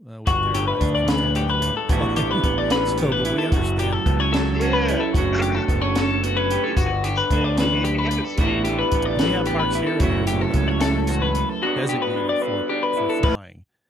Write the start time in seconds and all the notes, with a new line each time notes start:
0.27 G1 G2 F#4, kick, closed hi-hat
0.54 D3 G4, closed hi-hat
0.68 B4
0.81 D2 D4, kick, closed hi-hat
0.95 D5
1.07 E2 B4, snare, closed hi-hat
1.34 F#2 G4, closed hi-hat
1.50 B4
1.62 G2, closed hi-hat
1.77 A4
1.89 A1 A2 D3 G3 B3 E4 F#4, kick, closed hi-hat
2.15 D3 G4, closed hi-hat
2.31 B4
2.43 A1 B3, kick, closed hi-hat
2.58 D5
2.70 D3 B4, snare, closed hi-hat
2.97 B3 G4, closed hi-hat
3.12 B4
3.25 E4, closed hi-hat
3.38 A4
3.51 F#1 F#2 F#4, kick, closed hi-hat
3.78 F#3 G4, closed hi-hat
3.93 A4
4.06 C#2 B3, kick, closed hi-hat
4.19 C#4 C#5
4.33 F#3 A4, snare, closed hi-hat
4.60 C#4 F#4, closed hi-hat
4.73 B4
4.88 E4, closed hi-hat
5.00 A4
5.13 F#1 F#2 D3 A3 F#4, kick, closed hi-hat
5.17 C#4 F#4
5.41 D3 G4, closed hi-hat
5.55 A4
5.68 F#1 B3, kick, closed hi-hat
5.81 C#4 C#5
5.95 D3 A4, snare, closed hi-hat
6.23 B3 F#4, closed hi-hat
6.37 C#4 B4
6.51 G4, closed hi-hat
6.64 A4
6.76 G1 G2 F#4, kick, closed hi-hat
7.04 D3 G4, closed hi-hat
7.17 B4
7.30 D2 D4, kick, closed hi-hat
7.44 D5
7.57 E2 B4, snare, closed hi-hat
7.84 F#2 G4, closed hi-hat
7.98 B4
8.11 G2, closed hi-hat
8.24 A4
8.38 A1 A2 D3 G3 B3 E4 F#4, kick, closed hi-hat
8.64 D3 G4, closed hi-hat
8.79 B4
8.92 A1 B3, kick, closed hi-hat
9.05 D5
9.19 D3 B4, snare, closed hi-hat
9.46 B3 G4, closed hi-hat
9.60 B4
9.73 E4, closed hi-hat
9.87 A4
10.00 F#1 F#2 F#3 A3 C#4 E4 F#4, kick, closed hi-hat
10.27 F#3 G4, closed hi-hat
10.41 A4
10.54 C#2 C#4, kick, closed hi-hat
10.68 C#5
10.81 A4, snare, closed hi-hat
11.07 E2 F#4, closed hi-hat
11.22 B4
11.35 F#2, closed hi-hat
11.49 A4
11.62 G2 D3 B3 D4 F#4
11.89 D3 G4
12.02 B4
12.16 D4
12.29 D5
12.42 D3 B4
12.69 D4 G4
12.83 B4
12.97 E4
13.09 A4
13.23 A1 A2 B4, kick, crash